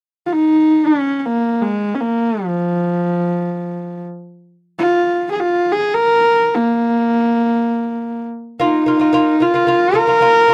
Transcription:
0.26 F4
0.33 D#4
0.86 C#4
1.19 C#4
1.26 A#3
1.62 G#3
1.95 C#4
2.01 A#3
2.45 F3
4.79 F4
5.32 G#4
5.40 F4
5.72 G#4
5.95 A#4
6.55 A#3
8.60 A#3 D#4 F4
8.86 A#3 F4
9.00 A#3 F4
9.13 A#3 F4
9.40 A#3 F4
9.54 A#3 F4
9.67 A#3 F4
9.93 A#3 F4 A#4
10.07 A#3 F4
10.21 A#3 F4
10.48 A#3 F4

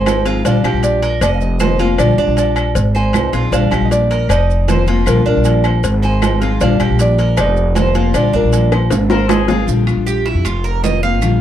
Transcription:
Already playing: G#1 C5 G#5
0.06 F#3 C4 D#4 G#4, cowbell, low timbale, low agogo, claves, maracas
0.25 F#3 C4 D#4 F4 G#4, cowbell, maracas
0.44 A#1 D3 G3 D4 F4 F5, cowbell, low agogo, maracas
0.64 A#1 G3 D4 F4 G4, cowbell, low agogo, claves, maracas
0.73 A#1
0.83 D5, cowbell, low timbale, maracas
1.02 A#4, cowbell, low agogo, maracas
1.21 F1 D5 D#5, muted steel-string acoustic guitar stroke, cowbell, low agogo, claves, maracas
1.34 F5
1.41 D#5, maracas
1.60 D#3 A#3 C4 F4 C5, cowbell, low timbale, low agogo, maracas
1.79 A#3 C4 F4, cowbell, low agogo, maracas
1.98 A#1 D3 G3 D4 F4 D5, cowbell, low agogo, claves, maracas
2.17 A#1 G3 D4 F4, maracas
2.27 A#1
2.37 D5, cowbell, low timbale, low agogo, maracas
2.56 cowbell, low agogo, claves, maracas
2.75 G#1, muted steel-string acoustic guitar stroke, cowbell, maracas
2.95 C5 G#5, low agogo, maracas
3.13 C2 F#3 C4 D#4 G#4, cowbell, low timbale, low agogo, claves, maracas
3.32 A#1 F#3 C4 D#4 F4 G#4, cowbell, maracas
3.51 A#1 D3 G3 D4 F4 F5, cowbell, low agogo, maracas
3.71 A#1 G3 D4 F4 G4, cowbell, low agogo, claves, maracas
3.81 A#1
3.85 D#5
3.91 D5, cowbell, low timbale, maracas
4.11 A#4, cowbell, low agogo, maracas
4.29 F1 D#4 D5, muted steel-string acoustic guitar stroke, cowbell, low agogo, claves, maracas
4.50 maracas
4.68 D#3 A#3 C4 F4 C5, cowbell, low timbale, low agogo, maracas
4.86 A#3 C4 F4, cowbell, low agogo, maracas
5.06 A#1 D3 G3 D4 F4 A#4, cowbell, low agogo, claves, maracas
5.25 A#1 G3 D4 F4 A#4, maracas
5.36 A#1
5.44 cowbell, low timbale, low agogo, maracas
5.64 C5, cowbell, low agogo, claves, maracas
5.84 G#1, muted steel-string acoustic guitar stroke, cowbell, maracas
6.02 C5 G#5, low agogo, maracas
6.22 F#3 C4 D#4 G#4, cowbell, low timbale, low agogo, claves, maracas
6.41 F#3 C4 D#4 F4 G#4, cowbell, maracas
6.61 A#1 D3 G3 D4 F4 F5, cowbell, low agogo, maracas
6.80 A#1 G3 D4 F4 G4, cowbell, low agogo, claves, maracas
6.90 A#1
6.99 D5, cowbell, low timbale, maracas
7.18 A#4, cowbell, low agogo, maracas
7.37 F1 D#4 D5, muted steel-string acoustic guitar stroke, cowbell, low agogo, claves, maracas
7.57 maracas
7.75 D#3 A#3 C4 F4 C5, cowbell, low timbale, low agogo, maracas
7.95 A#3 C4 F4, cowbell, low agogo, maracas
8.14 A#1 D3 G3 D4 F4 D5, cowbell, low agogo, claves, maracas
8.33 A#1 G3 D4 F4 A#4, maracas
8.43 A#1
8.53 cowbell, low timbale, low agogo, maracas
8.72 C5, cowbell, high bongo, low agogo, claves, maracas
8.90 G#1, muted steel-string acoustic guitar stroke, cowbell, high bongo, high timbale, maracas
9.10 A#4 C5, low bongo, high timbale, low agogo, maracas
9.28 F#3 C4 D#4 G#4, cowbell, low bongo, low timbale, low agogo, claves, maracas
9.48 F#3 C4 D#4 F4 G#4, cowbell, low bongo, low timbale, maracas
9.66 A#1 D3 G3 D4 F4, maracas
9.87 G3 D4 F4, high timbale, claves, maracas
9.97 A#1
10.06 G4, low timbale, maracas
10.26 E4, high timbale, maracas
10.34 F2
10.45 F1 F4, muted steel-string acoustic guitar stroke, high timbale, claves, maracas
10.64 A#4, maracas
10.83 D#3 A#3 C4 F4 D#5, high timbale, low timbale, maracas
11.03 A#3 C4 F4 F5, maracas
11.22 A#1 D3 G3 D4 F4, high timbale, claves, maracas

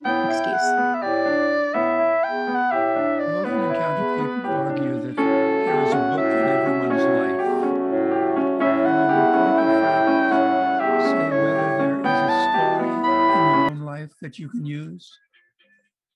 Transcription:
0.05 A2 B3 G5
0.28 E4
0.53 E2 F#5
0.77 B3
0.94 E5
1.02 A2 G4 D5
1.26 D4
1.74 A2 B3 E5
1.99 E4
2.23 E2 G5
2.47 B3
2.55 F#5
2.71 A2 G4 E5
2.96 D4
3.20 D5
3.44 A2 B3 B4
3.70 E4
3.94 E2
4.19 B3
4.44 A2 G4
4.69 D4
5.18 A2 C#3 G3 A3 C#4 F#4 A4
5.67 E2 G4
5.92 C#4 F#5
6.16 A2 E5
6.41 G4
6.66 C#4
6.90 A2 C#4 C#5
7.38 E2 G4
7.63 C#4
7.87 A2
8.11 G4
8.36 C#4
8.59 A2 C#4 E4 E5
8.86 F#5
9.09 E2 G4
9.33 C#4
9.58 A2 G5
9.82 G4
10.07 C#4
10.31 A2 C#4 F#5
10.80 E2 G4 E5
11.05 C#4
11.31 A2 C#5
11.55 G4
11.79 C#4
12.04 A2 E3 B3 E4 G5
12.29 A5
12.54 B2 G4
12.79 B3
13.04 A2 B5
13.29 G4
13.53 C#4

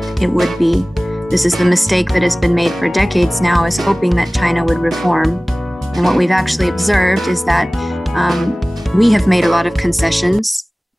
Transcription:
Already playing: A1 E3 A3 C#4 A4
0.01 snare
0.17 A3 C#4 E4 A4, kick, closed hi-hat
0.39 A3 C#4 E4 A4 C#5, snare, closed hi-hat
0.73 G#1, kick, closed hi-hat
0.96 A1 A3 C#4 E4 A4, kick, closed hi-hat
1.30 B1, closed hi-hat
1.41 closed hi-hat
1.52 A1 A3 C#4 E4 A4 C#5, snare, closed hi-hat
1.86 G#1, closed hi-hat
1.98 A1
2.09 A#1 C#3 F#3 A#3 C#4 F#4 A#4, kick, closed hi-hat
2.26 closed hi-hat
2.42 A#3 C#4 F#4 A#4, kick, closed hi-hat
2.64 A#3 C#4 E4 F#4 A#4 C#5, snare, closed hi-hat
2.83 C#4 A#4
2.99 G#1 G#4, kick, closed hi-hat
3.12 A#3 F#4
3.21 A#1 G#3 A#3 C#4 E4 F#4 A4, kick, closed hi-hat
3.28 A#4
3.40 A#3 F#4
3.55 G#1, kick, closed hi-hat
3.67 closed hi-hat
3.78 A#3 C#4 F#4 G#4 A#4, snare, closed hi-hat
3.85 A#4
4.12 A#1, kick, open hi-hat
4.24 snare
4.35 B1 D3 B3 D4 F#4 B4, kick, closed hi-hat
4.68 B3 D4 F#4 B4, kick, closed hi-hat
4.91 B3 D4 F#4 B4, snare, closed hi-hat
5.25 A1, kick, closed hi-hat
5.48 B1 B3 D4 F#4 B4, kick, closed hi-hat
5.81 C#2, closed hi-hat
5.93 snare
6.03 B1 B3 D4 F#4 B4, snare, closed hi-hat
6.38 D2, closed hi-hat
6.49 D#2
6.61 E2 E3 A3 B3 E4 A4 B4, kick, closed hi-hat
6.78 snare, closed hi-hat
6.94 B3 E4 A4 B4, kick, closed hi-hat
7.16 B3 E4 A4 B4, snare, closed hi-hat
7.50 D2, kick, closed hi-hat
7.62 A3 F#4
7.73 E2 E3 G#3 B3 E4 G4 G#4 B4, kick, closed hi-hat
7.80 G#4
7.90 D4 B4
8.06 D2 B3 G#4, kick, closed hi-hat
8.19 G#3 E4
8.29 B3 E4 G#4 B4, snare, closed hi-hat
8.62 G#1, kick, open hi-hat
8.75 snare
8.85 A1 A3 C#4 E4 A4 C#5, kick, closed hi-hat
9.03 snare
9.19 C#4 E4 A4 C#5, kick, closed hi-hat
9.41 C#4 E4 A4 C#5, snare, closed hi-hat
9.75 G#1, kick, closed hi-hat
9.99 A1 C#4 E4 A4 C#5, kick, closed hi-hat
10.32 B1, closed hi-hat

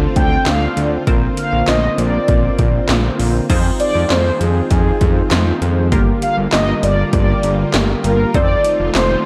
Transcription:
Already playing: D3 A3 C4 D4 F4 A4 C5
0.16 D2 G5, kick, closed hi-hat
0.46 D2 F5, snare, clap, closed hi-hat
0.77 D2 D5, closed hi-hat
1.07 A#1 D3 A#3 C4 F4 A#4 C5, kick, closed hi-hat
1.37 F5, closed hi-hat
1.53 A#1
1.68 A#1 D#5, snare, clap, closed hi-hat
1.98 A#1 D5, closed hi-hat
2.28 A#1, kick, closed hi-hat
2.59 A#1, kick, closed hi-hat
2.89 A#1, snare, clap, closed hi-hat
3.19 A#1, open hi-hat
3.49 F2 D#3 G#3 C4 D#4 F4 G#4 C5, kick, closed hi-hat, crash
3.80 D5, closed hi-hat
3.95 F2
4.10 F2 C5, snare, clap, closed hi-hat
4.40 F2 G#4, closed hi-hat
4.71 F2 G#4, kick, closed hi-hat
5.01 F2, kick, closed hi-hat
5.31 F2, snare, clap, closed hi-hat
5.62 F2, closed hi-hat
5.92 G1 D3 G3 A#3 F4 G4 A#4, kick, closed hi-hat
6.22 F5, closed hi-hat
6.37 G1
6.52 G1 D#5, snare, clap, closed hi-hat
6.83 G1 D5, closed hi-hat
7.13 G1 D5, kick, closed hi-hat
7.43 G1, closed hi-hat
7.74 G1, snare, clap, closed hi-hat
8.04 G1 A#4, closed hi-hat
8.34 F1 D#3 A3 C4 D#4 F4 A4 C5 D5, kick, closed hi-hat
8.64 closed hi-hat
8.80 F1
8.95 F1 C5, snare, clap, closed hi-hat

